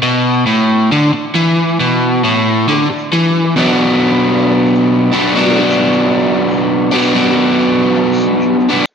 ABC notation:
X:1
M:4/4
L:1/8
Q:1/4=135
K:Bm
V:1 name="Overdriven electric guitar" clef=bass
B,,2 A,,2 D, z E,2 | B,,2 A,,2 D, z E,2 | [B,,F,B,D]6- [B,,F,B,D] [B,,F,B,D] | [B,,F,B,D]6- [B,,F,B,D] [B,,F,B,D] |
[B,,F,B,D]6- [B,,F,B,D] [B,,F,B,D] |]